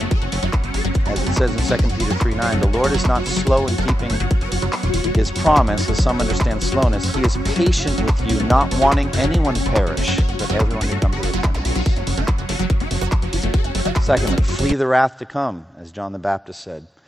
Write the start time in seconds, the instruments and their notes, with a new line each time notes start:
Already playing: synth texture F#3 B3, string section C#4 F#4 C#5 F#5
0.01 analog synth bass F#1, digital synth lead F#3, synth arpeggio sound A3, closed hi-hat
0.11 synth arpeggio sound F#3, digital synth lead A4, kick, closed hi-hat
0.22 analog synth bass F#1, digital synth lead C#4, synth arpeggio sound F#4, closed hi-hat
0.32 analog synth bass F#1, synth arpeggio sound A3, digital synth lead C#4, open hi-hat
0.43 analog synth bass F#1, synth arpeggio sound F#3, digital synth lead F#4, closed hi-hat
0.53 synth arpeggio sound F#3, digital synth lead C#4, kick, clap, closed hi-hat
0.64 analog synth bass G1, digital synth lead C#4, closed hi-hat
0.74 analog synth bass G1, digital synth lead A4, open hi-hat
0.85 analog synth bass G1, synth arpeggio sound F#3, digital synth lead C#4, closed hi-hat
0.95 digital synth lead C#4, kick, closed hi-hat
1.06 analog synth bass F#1, digital synth lead F#4, closed hi-hat
1.16 analog synth bass F#1, digital synth lead C#4, open hi-hat
1.27 analog synth bass F#1, synth arpeggio sound A3, digital synth lead C#4, closed hi-hat
1.37 synth arpeggio sound F#3, kick, clap, closed hi-hat
1.48 analog synth bass B1, digital synth lead C#4, synth arpeggio sound F#4, closed hi-hat
1.58 analog synth bass B1, synth arpeggio sound A3, digital synth lead C#4, open hi-hat
1.69 analog synth bass B1, synth arpeggio sound F#3, digital synth lead C#4, closed hi-hat
1.79 synth arpeggio sound F#3, digital synth lead C#5, kick, closed hi-hat
1.89 analog synth bass F#1, digital synth lead F#4, closed hi-hat
2.00 analog synth bass F#1, digital synth lead F#4, open hi-hat
2.10 analog synth bass F#1, synth arpeggio sound F#3, digital synth lead B4, closed hi-hat
2.21 digital synth lead F#4, kick, clap, closed hi-hat
2.31 analog synth bass F#1, digital synth lead F#4, closed hi-hat
2.42 analog synth bass F#1, digital synth lead C#5, open hi-hat
2.52 analog synth bass F#1, synth arpeggio sound A3, digital synth lead F#4, closed hi-hat
2.63 synth arpeggio sound F#3, digital synth lead F#4, kick, closed hi-hat
2.73 analog synth bass F#1, synth arpeggio sound F#4, digital synth lead B4, closed hi-hat
2.84 analog synth bass F#1, synth arpeggio sound A3, digital synth lead F#4, open hi-hat
2.94 analog synth bass F#1, synth arpeggio sound F#3, digital synth lead F#4, closed hi-hat
3.05 synth arpeggio sound F#3, kick, clap, closed hi-hat
3.15 analog synth bass F#1, digital synth lead F#4, closed hi-hat
3.26 analog synth bass F#1, digital synth lead F#4, open hi-hat
3.36 analog synth bass F#1, synth arpeggio sound F#3, digital synth lead F#4, closed hi-hat
3.47 digital synth lead C#5, kick, closed hi-hat
3.57 analog synth bass F#1, digital synth lead F#4, closed hi-hat
3.68 analog synth bass F#1, digital synth lead F#4, open hi-hat
3.78 analog synth bass F#1, synth arpeggio sound A3, digital synth lead B4, closed hi-hat
3.89 synth arpeggio sound F#3, digital synth lead F#4, kick, clap, closed hi-hat
3.99 analog synth bass G1, digital synth lead F#4, synth arpeggio sound F#4, closed hi-hat
4.10 analog synth bass G1, synth arpeggio sound A3, digital synth lead C#5, open hi-hat
4.20 analog synth bass G1, synth arpeggio sound F#3, digital synth lead F#4, closed hi-hat
4.31 synth arpeggio sound F#3, digital synth lead F#4, kick, closed hi-hat
4.41 analog synth bass F#1, digital synth lead B4, closed hi-hat
4.52 analog synth bass F#1, digital synth lead F#4, open hi-hat
4.62 analog synth bass F#1, synth arpeggio sound F#3, digital synth lead F#4, closed hi-hat
4.73 clap, open hi-hat
4.83 analog synth bass E1, digital synth lead F#4, closed hi-hat
4.94 analog synth bass E1, digital synth lead F#4, open hi-hat
5.04 analog synth bass E1, synth arpeggio sound A3, digital synth lead F#4, closed hi-hat
5.15 synth texture F#3 C#4, synth arpeggio sound F#3, digital synth lead F#4, kick, closed hi-hat
5.25 analog synth bass F#1, digital synth lead F#3, closed hi-hat
5.36 analog synth bass F#1, digital synth lead F#3, open hi-hat
5.46 analog synth bass F#1, synth arpeggio sound F#3, digital synth lead E4, closed hi-hat
5.57 digital synth lead F#3, kick, clap, closed hi-hat
5.67 analog synth bass F#1, digital synth lead F#3, closed hi-hat
5.78 analog synth bass F#1, digital synth lead F#4, open hi-hat
5.88 analog synth bass F#1, digital synth lead F#3, synth arpeggio sound A3, closed hi-hat
5.99 synth arpeggio sound F#3, digital synth lead F#3, kick, closed hi-hat
6.09 analog synth bass F#1, digital synth lead E4, synth arpeggio sound F#4, closed hi-hat
6.20 analog synth bass F#1, digital synth lead F#3, synth arpeggio sound A3, open hi-hat
6.30 analog synth bass F#1, synth arpeggio sound F#3, digital synth lead F#3, closed hi-hat
6.41 kick, clap, closed hi-hat
6.51 analog synth bass F#1, digital synth lead F#3, closed hi-hat
6.61 analog synth bass F#1, digital synth lead F#3, open hi-hat
6.72 analog synth bass F#1, synth arpeggio sound F#3, digital synth lead F#3, closed hi-hat
6.82 digital synth lead A4, kick, closed hi-hat
6.93 analog synth bass F#1, digital synth lead C#4, closed hi-hat
7.03 analog synth bass F#1, digital synth lead C#4, open hi-hat
7.14 analog synth bass F#1, synth arpeggio sound A3, digital synth lead F#4, closed hi-hat
7.24 synth arpeggio sound F#3, digital synth lead C#4, kick, clap, closed hi-hat
7.35 analog synth bass G1, digital synth lead C#4, synth arpeggio sound F#4, closed hi-hat
7.45 analog synth bass G1, synth arpeggio sound A3, digital synth lead A4, open hi-hat
7.56 analog synth bass G1, synth arpeggio sound F#3, digital synth lead C#4, closed hi-hat
7.66 synth arpeggio sound F#3, digital synth lead C#4, kick, closed hi-hat
7.77 analog synth bass F#1, digital synth lead F#4, closed hi-hat
7.87 analog synth bass F#1, digital synth lead C#4, open hi-hat
7.98 analog synth bass F#1, synth arpeggio sound F#3, digital synth lead C#4, closed hi-hat
8.08 kick, clap, closed hi-hat
8.19 analog synth bass B1, digital synth lead C#4, closed hi-hat
8.29 analog synth bass B1, digital synth lead C#4, open hi-hat
8.40 analog synth bass B1, synth arpeggio sound A3, digital synth lead C#4, closed hi-hat
8.50 synth arpeggio sound F#3, digital synth lead B4, kick, closed hi-hat
8.61 analog synth bass F#1, digital synth lead C#4, synth arpeggio sound F#4, closed hi-hat
8.71 analog synth bass F#1, synth arpeggio sound A3, digital synth lead C#4, open hi-hat
8.82 analog synth bass F#1, synth arpeggio sound F#3, digital synth lead A4, closed hi-hat
8.92 digital synth lead C#4, kick, clap, closed hi-hat
9.03 analog synth bass F#1, digital synth lead C#4, closed hi-hat
9.13 analog synth bass F#1, digital synth lead B4, open hi-hat
9.24 analog synth bass F#1, synth arpeggio sound F#3, digital synth lead C#4, closed hi-hat
9.34 digital synth lead C#4, kick, closed hi-hat
9.45 analog synth bass F#1, digital synth lead A4, closed hi-hat
9.55 analog synth bass F#1, digital synth lead C#4, open hi-hat
9.66 analog synth bass F#1, synth arpeggio sound A3, digital synth lead C#4, closed hi-hat
9.76 synth arpeggio sound F#3, kick, clap, closed hi-hat
9.87 analog synth bass F#1, digital synth lead C#4, synth arpeggio sound F#4, closed hi-hat
9.97 analog synth bass F#1, synth arpeggio sound A3, digital synth lead C#4, open hi-hat
10.08 analog synth bass F#1, synth arpeggio sound F#3, digital synth lead C#4, closed hi-hat
10.18 synth arpeggio sound F#3, digital synth lead C#5, kick, closed hi-hat
10.29 analog synth bass F#1, digital synth lead F#4, closed hi-hat
10.39 analog synth bass F#1, digital synth lead F#4, open hi-hat
10.50 analog synth bass F#1, synth arpeggio sound F#3, digital synth lead B4, closed hi-hat
10.60 digital synth lead F#4, kick, clap, closed hi-hat
10.71 analog synth bass G1, digital synth lead F#4, closed hi-hat
10.81 analog synth bass G1, digital synth lead C#5, open hi-hat
10.92 analog synth bass G1, synth arpeggio sound A3, digital synth lead F#4, closed hi-hat
11.02 synth arpeggio sound F#3, digital synth lead F#4, kick, closed hi-hat
11.12 analog synth bass F#1, synth arpeggio sound F#4, digital synth lead B4, closed hi-hat
11.23 analog synth bass F#1, synth arpeggio sound F#3, digital synth lead F#4, open hi-hat
11.33 analog synth bass F#1, synth arpeggio sound F#3, digital synth lead F#4, closed hi-hat
11.44 kick, clap, closed hi-hat
11.54 analog synth bass B1, digital synth lead F#4, closed hi-hat, zap
11.65 analog synth bass B1, digital synth lead F#4, open hi-hat
11.75 analog synth bass B1, synth arpeggio sound F#3, digital synth lead F#4, closed hi-hat
11.86 digital synth lead F#4, synth texture F#4, kick, closed hi-hat
11.96 analog synth bass F#1, digital synth lead F#3, closed hi-hat
12.07 analog synth bass F#1, digital synth lead F#3, open hi-hat
12.17 analog synth bass F#1, synth arpeggio sound A3, digital synth lead E4, closed hi-hat
12.28 digital synth lead F#3, synth arpeggio sound F#3, kick, clap, closed hi-hat
12.38 analog synth bass F#1, digital synth lead F#3, synth arpeggio sound F#4, closed hi-hat
12.49 analog synth bass F#1, synth arpeggio sound A3, digital synth lead F#4, open hi-hat
12.59 analog synth bass F#1, digital synth lead F#3, synth arpeggio sound F#3, closed hi-hat
12.70 digital synth lead F#3, synth arpeggio sound F#3, kick, closed hi-hat
12.80 analog synth bass F#1, digital synth lead E4, closed hi-hat
12.91 analog synth bass F#1, digital synth lead F#3, open hi-hat
13.01 analog synth bass F#1, digital synth lead F#3, synth arpeggio sound F#4, closed hi-hat
13.12 kick, clap, closed hi-hat
13.22 analog synth bass F#1, digital synth lead F#3, closed hi-hat
13.33 analog synth bass F#1, digital synth lead F#3, open hi-hat
13.43 analog synth bass F#1, digital synth lead F#3, synth arpeggio sound A3, closed hi-hat
13.54 synth arpeggio sound F#3, digital synth lead A4, kick, closed hi-hat
13.64 analog synth bass F#1, digital synth lead C#4, synth arpeggio sound F#4, closed hi-hat
13.75 analog synth bass F#1, synth arpeggio sound A3, digital synth lead C#4, open hi-hat
13.85 analog synth bass F#1, synth arpeggio sound F#3, digital synth lead F#4, closed hi-hat
13.96 synth arpeggio sound F#3, digital synth lead C#4, kick, clap, closed hi-hat
14.06 analog synth bass G1, digital synth lead C#4, closed hi-hat
14.17 analog synth bass G1, digital synth lead A4, open hi-hat
14.27 analog synth bass G1, digital synth lead C#4, synth arpeggio sound F#4, closed hi-hat
14.38 digital synth lead C#4, kick, closed hi-hat
14.48 analog synth bass F#1, digital synth lead F#4, closed hi-hat
14.59 analog synth bass F#1, digital synth lead C#4, open hi-hat
14.69 analog synth bass F#1, synth arpeggio sound A3, digital synth lead C#4, closed hi-hat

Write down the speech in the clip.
As it says in 2 Peter 3 9, the Lord is not slow in keeping his promise, as some understand slowness, he is patient with you, not wanting anyone perish, but everyone to come to repentance. Secondly, flee the wrath to come, as John the Baptist said.